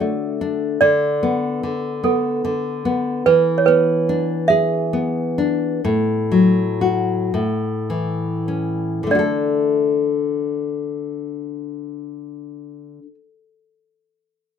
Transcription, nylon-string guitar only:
0.00 0.78 D3 medium
0.00 0.79 A3 soft
0.00 0.40 D4 soft
0.00 0.78 F#4 soft
0.41 0.81 D4 medium
0.81 1.62 D3 medium
1.23 2.02 B3 soft
1.63 2.43 D3 soft
2.04 2.84 B3 soft
2.45 3.23 D3 soft
2.85 3.24 B3 medium
3.26 5.79 E3 medium
3.68 4.92 B3 medium
4.09 5.37 D4 medium
4.50 5.79 G#4 soft
4.93 5.80 B3 soft
5.38 5.82 D4 medium
5.85 7.30 A2 medium
6.32 7.31 F#3 soft
6.81 7.32 F#4 soft
7.34 9.07 A2 medium
7.90 9.03 E3 soft
8.48 9.09 C#4 soft
9.03 12.98 D3 soft
9.03 13.02 A3 soft
9.11 13.06 D4 soft
9.15 9.18 F#4 soft
9.15 13.14 A4 soft

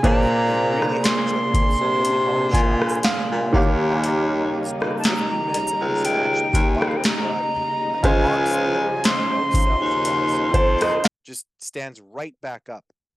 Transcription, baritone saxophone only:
0.04 0.93 A#2 loud
1.54 1.65 C3 soft
1.81 2.55 C3 medium
2.54 2.98 A#2 medium
3.32 3.52 A#2 medium
3.54 4.88 D#2 loud
5.55 5.65 C#2 soft
5.81 6.46 C#2 medium
6.54 6.98 D#2 medium
8.04 8.93 C#2 loud
9.54 9.65 D#2 soft
9.81 10.56 D#2 medium
10.54 10.98 F2 loud

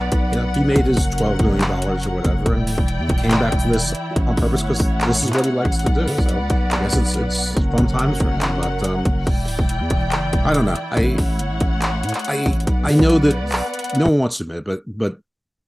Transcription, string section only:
0.00 0.74 B3 medium
0.00 0.74 B4 medium
0.00 0.74 D5 medium
0.00 2.43 F#5 medium
0.76 2.44 F#3 medium
0.76 2.44 C#4 medium
0.76 2.44 A#4 medium
2.46 4.14 E3 medium
2.46 5.83 E4 medium
2.46 4.14 D5 medium
2.46 4.14 G5 medium
4.16 5.85 A3 medium
4.16 5.85 C#5 medium
4.16 7.53 F#5 medium
5.86 7.55 B3 medium
5.86 7.55 B4 medium
5.86 7.55 D5 medium
7.57 9.25 F#3 medium
7.57 9.25 C#4 medium
7.57 9.25 A#4 medium
7.57 9.25 F#5 medium
9.27 10.95 E3 medium
9.27 12.64 E4 medium
9.27 10.95 D5 medium
9.27 10.95 G5 medium
10.97 12.66 A3 medium
10.97 12.66 C#5 medium
10.97 12.66 F#5 medium
12.67 14.09 B3 medium
12.67 14.09 B4 medium
12.67 14.09 D5 medium
12.67 14.09 F#5 medium

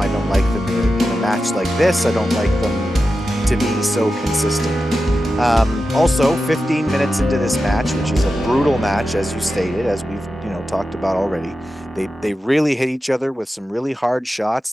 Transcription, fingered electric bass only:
0.00 0.34 G#1 medium
0.34 0.48 A#1 medium
0.67 1.52 A#2 medium
1.64 2.97 F2 medium
2.96 3.10 G#1 medium
3.27 4.12 G#2 medium
4.26 5.57 D#2 medium
5.57 5.71 C2 medium
5.89 6.73 C3 medium
6.87 7.43 G2 medium
7.52 7.81 D2 medium
7.84 8.13 D#2 medium
8.17 12.23 E1 medium

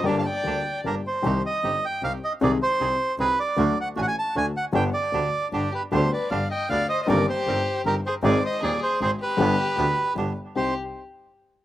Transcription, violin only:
0.05 0.17 A#4 medium
0.19 0.25 F5 medium
0.26 0.81 D5 medium
5.53 5.71 D4 medium
5.72 5.81 G4 medium
5.93 6.10 G4 medium
6.12 6.30 B4 medium
6.32 6.49 D5 medium
6.52 6.69 D#5 medium
6.71 6.88 D5 medium
6.91 7.03 C5 medium
7.05 7.08 C5 medium
7.11 7.27 A#4 medium
7.31 7.82 G4 medium
7.88 7.96 G4 medium
8.07 8.15 G#4 medium
8.25 8.42 G#4 medium
8.43 8.60 C5 medium
8.63 8.79 G#4 medium
8.80 8.98 G#4 medium
9.02 9.10 G#4 medium
9.20 10.12 G4 medium
10.56 10.74 G4 medium

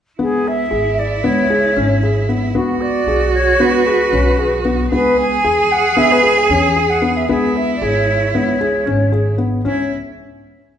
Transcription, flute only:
0.21 0.49 G#4 medium
0.48 1.00 E5 medium
0.99 1.27 D5 medium
1.26 2.29 C#5 medium
2.55 2.82 F#4 medium
2.81 3.33 D5 medium
3.34 3.62 C#5 medium
3.61 4.66 B4 medium
4.94 5.17 B4 medium
5.20 5.73 G#5 medium
5.71 5.99 F#5 medium
5.98 6.13 E5 medium
6.11 6.39 B4 medium
6.38 6.91 G#5 medium
6.90 7.18 F#5 medium
7.16 7.29 E5 medium
7.30 7.58 G#4 medium
7.56 7.75 E5 medium
7.76 7.85 D5 medium
7.83 8.34 C#5 medium
8.35 9.36 C#5 medium
9.66 9.90 C#5 medium

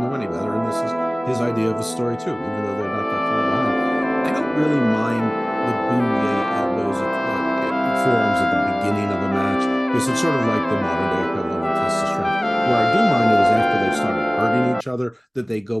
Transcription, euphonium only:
0.10 2.42 B3 medium
2.82 4.43 C4 medium
4.41 4.82 B3 medium
4.80 5.20 A3 medium
5.20 5.61 A3 medium
5.59 6.87 C4 medium
6.88 7.70 C4 medium
7.72 8.53 C4 medium
8.51 8.91 D4 medium
8.92 11.29 C4 medium
11.62 12.43 G3 medium
12.41 13.20 A3 medium
13.19 13.97 B3 medium
13.96 14.74 A3 medium
14.74 14.81 G3 medium

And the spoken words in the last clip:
know any better, and this is his idea of a story too, even though they're not that far behind. I don't really mind the bouye elbows at uh, forearms at the beginning of a match because it's sort of like the modern day equivalent of the test of strength. Where I do mind it is after they've started hurting each other that they go